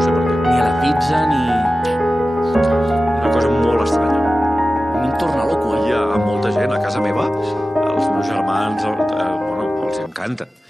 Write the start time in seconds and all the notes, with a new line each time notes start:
Already playing: E2 G#4 B4 F#5 G#5
0.10 A4
0.26 G#4
0.44 F#5
0.61 G#5
0.78 F#5
0.97 G#5
1.13 A5
1.30 G#5
1.48 F#5
1.65 G#5
1.83 B4
2.00 G#4
2.19 B4
2.37 G#4
2.54 D#2 C#5
2.71 G#4
2.90 F5
3.07 G#5
3.25 D#4 C#5
3.41 G#4
3.59 A#4
3.75 G#4
3.92 D#4 F5
4.09 C#4 G#5
4.25 D#4 F#5
4.42 G#5
4.58 A#5
4.76 G#5
4.94 D#4 F5
5.13 G#5
5.34 C#5
5.52 G#4
5.72 D#4 C#5
5.92 G#4
6.13 G#2 C5
6.35 G4
6.56 D#5
6.76 G5
6.96 D#4 C5
7.17 G4
7.37 G#4
7.57 G4
7.75 D#4 D#5
7.97 C#4 G5
8.16 D#4 F5
8.36 G5
8.56 G#5
8.77 G5
8.99 D#4 D#5
9.20 G5
9.41 C5
9.61 G4
9.82 D#4 C5